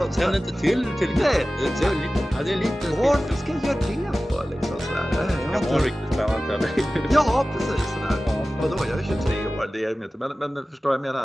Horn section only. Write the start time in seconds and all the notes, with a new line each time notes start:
Already playing: A#3 C#4 G4
0.84 F4 A#4 C#5
1.33 D#4 G#4 C5
2.31 C4 D#4 G#4
2.81 A#4
3.15 D4 G#4
4.80 G#4 C5
5.30 F4 A#4
5.63 C4 F4 G#4
6.28 G4 C5
6.78 C#4 G4 A#4
7.29 D#4 G4 C5
9.26 G#4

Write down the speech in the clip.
Han känner inte till till Nej, det är lite, ja, det är lite Varför ska jag göra det för? Liksom, ja. sådär. Jag det var inte... en riktigt spännande tävling. ja, precis sådär. Ja. Vadå, jag är 23 år, det är jag inte. Men, men förstår jag menar?